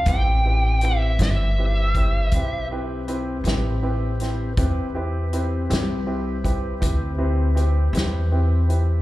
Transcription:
<<
  \new Staff \with { instrumentName = "Lead electric guitar" } { \time 12/8 \key a \minor \tempo 4. = 53 g''4 e''8 e''2 r2 r8 | r1. | }
  \new Staff \with { instrumentName = "Tonewheel organ" } { \time 12/8 \key a \minor <c' g' b'>1. | <c' g' b'>1. | }
  \new Staff \with { instrumentName = "Grand piano" } { \time 12/8 \key a \minor <c' e' g' b'>8 <c' e' g' b'>8 <c' e' g' b'>8 <c' e' g' b'>8 <c' e' g' b'>8 <c' e' g' b'>8 <c' e' g' b'>8 <c' e' g' b'>8 <c' e' g' b'>8 <c' e' g' b'>8 <c' e' g' b'>8 <c' e' g' b'>8 | <c' e' g' b'>8 <c' e' g' b'>8 <c' e' g' b'>8 <c' e' g' b'>8 <c' e' g' b'>8 <c' e' g' b'>8 <c' e' g' b'>8 <c' e' g' b'>8 <c' e' g' b'>8 <c' e' g' b'>8 <c' e' g' b'>8 <c' e' g' b'>8 | }
  \new Staff \with { instrumentName = "Upright bass" } { \clef bass \time 12/8 \key a \minor a,,4. g,,4. b,,4. a,,4. | e,4. c,4. d,4. e,4. | }
  \new DrumStaff \with { instrumentName = "Drums" } \drummode { \time 12/8 <hh bd>4 hh8 <hh sn>4 <hh bd>8 <hh bd>4 hh8 <hh sn>4 <hh sn>8 | <hh bd>4 hh8 <hh sn>4 <hh bd>8 <hh bd>4 hh8 <hh sn>4 hh8 | }
>>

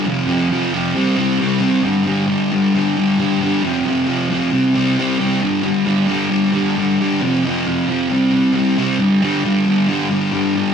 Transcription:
\new Staff \with { instrumentName = "Distorted electric guitar" } { \clef bass \time 4/4 \key f \lydian \tempo 4 = 134 <f, c f>8 <f, c f>8 <f, c f>8 <f, c f>8 <c g c'>8 <c g c'>8 <c g c'>8 <c g c'>8 | <g, d g>8 <g, d g>8 <g, d g>8 <g, d g>8 <g, d g>8 <g, d g>8 <g, d g>8 <g, d g>8 | <f, c f>8 <f, c f>8 <f, c f>8 <f, c f>8 <c g c'>8 <c g c'>8 <c g c'>8 <c g c'>8 | <g, d g>8 <g, d g>8 <g, d g>8 <g, d g>8 <g, d g>8 <g, d g>8 <g, d g>8 <g, d g>8 |
<f, c f>8 <f, c f>8 <f, c f>8 <f, c f>8 <c g c'>8 <c g c'>8 <c g c'>8 <c g c'>8 | <g, d g>8 <g, d g>8 <g, d g>8 <g, d g>8 <g, d g>8 <g, d g>8 <g, d g>8 <g, d g>8 | }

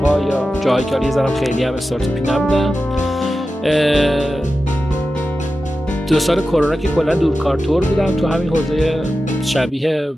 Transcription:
<<
  \new Staff \with { instrumentName = "Tine electric piano" } { \time 4/4 \key bes \major \tempo 4 = 124 << { r1 | r1 | r4. bes''8 c'''8 bes''8 fis''8 fis''8 | \key g \minor r8 bes'4. a'8 g'4 f'8 |
a'4. r2 r8 | } \\ { <g' a' c'' ees''>1 | <f' g' c'' d''>1 | <f' g' c'' d''>2 <fis' bes' c''>2 | r8 <bes f' a'>2.~ <bes f' a'>8 |
r8 <g a ees'>4. r8 <g a ees'>8 r4 | } >> }
  \new Staff \with { instrumentName = "Nylon-string guitar" } { \time 4/4 \key bes \major << { <a ees' g'>4 <a ees' g'>4 r8 <a ees' g'>4. | <g c' d'>4 <g c' d'>4 r8 <g c' d'>4. | <g c' d'>4 r8 <c' ges' bes'>4 <c' fis' bes'>4. | \key g \minor <d' f' bes'>8 <d' f' bes'>4. <d' f' bes'>2 |
<c' ees' a'>4 r8 <c' ees' a'>4. <c' ees' a'>8 r8 | } \\ { f2 c2 | bes,2 f2 | bes,2 d2 | g2 d2 |
f2 c2 | } >> }
  \new Staff \with { instrumentName = "Trombone" } { \time 4/4 \key bes \major g4. a2 r8 | r8 d'4 c'4. a8 bes8~ | bes4. r2 r8 | \key g \minor r1 |
r1 | }
  \new Staff \with { instrumentName = "Upright bass" } { \clef bass \time 4/4 \key bes \major f,4 f,4 c,2 | bes,,4 bes,,4 f,2 | bes,,4 des,4 d,2 | \key g \minor g,,2 d,8 d,4. |
f,,2 c,8 c,4. | }
  \new DrumStaff \with { instrumentName = "Drums" } \drummode { \time 4/4 <bd ss sn>8 sn8 sn8 <bd ss sn>8 <bd sn>8 sn8 <ss sn>8 <bd sn>8 | <bd sn>8 <ss sn>8 sn8 <bd sn>8 <bd ss sn>8 sn8 sn8 <bd sn>8 | <bd ss sn>8 sn8 sn8 <bd ss sn>8 <bd sn>8 sn8 <ss sn>8 <bd sn>8 | <bd sn>8 <ss sn>8 sn8 <bd sn>8 <bd ss sn>8 sn8 sn8 <bd sn>8 |
<bd ss sn>8 sn8 sn8 <bd ss sn>8 <bd sn>8 sn8 <ss sn>8 <bd sn>8 | }
>>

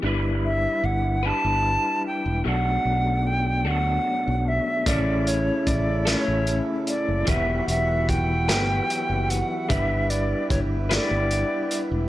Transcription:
<<
  \new Staff \with { instrumentName = "Flute" } { \time 6/8 \key g \lydian \tempo 4. = 50 r8 e''8 fis''8 a''4 g''8 | fis''4 g''8 fis''4 e''8 | d''8 cis''8 d''8 cis''8 r8 d''8 | e''8 e''8 g''4. fis''8 |
e''8 d''8 cis''8 d''4 r8 | }
  \new Staff \with { instrumentName = "Clean electric guitar" } { \time 6/8 \key g \lydian <g d' e' b'>4. <g d' e' b'>4. | <b, fis a d' a'>4. <b, fis a d' a'>4. | <a cis' e' a'>4. <a cis' e' a'>4. | <e fis b g' b'>4. <e fis b g' b'>4. |
<g d' e' b'>4. <g d' e' b'>4. | }
  \new Staff \with { instrumentName = "Harmonium" } { \time 6/8 \key g \lydian r2. | r2. | <a e'>2. | fis'2. |
b2. | }
  \new Staff \with { instrumentName = "Harmonium" } { \clef bass \time 6/8 \key g \lydian r2. | r2. | cis2. | e'2.~ |
e'2. | }
  \new Staff \with { instrumentName = "Fingered electric bass" } { \clef bass \time 6/8 \key g \lydian g,,4 g,,8. g,,8 r8 e,,16 | b,,8 b,,4 d,8 r16 b,,8 r16 | a,,4 a,,8. a,,8 r8 fis,,16 | e,,8 e,,4 g,,8 r16 fis,,8 r16 |
g,,4 g,,8. g,,8 r8 e,,16 | }
  \new DrumStaff \with { instrumentName = "Drums" } \drummode { \time 6/8 r4. r4. | r4. r4. | <hh bd>8 hh8 <hh bd>8 <hh sn>8 hh8 hh8 | <hh bd>8 hh8 <hh bd>8 <hh sn>8 hh8 hh8 |
<hh bd>8 hh8 <hh bd>8 <hh sn>8 hh8 hh8 | }
>>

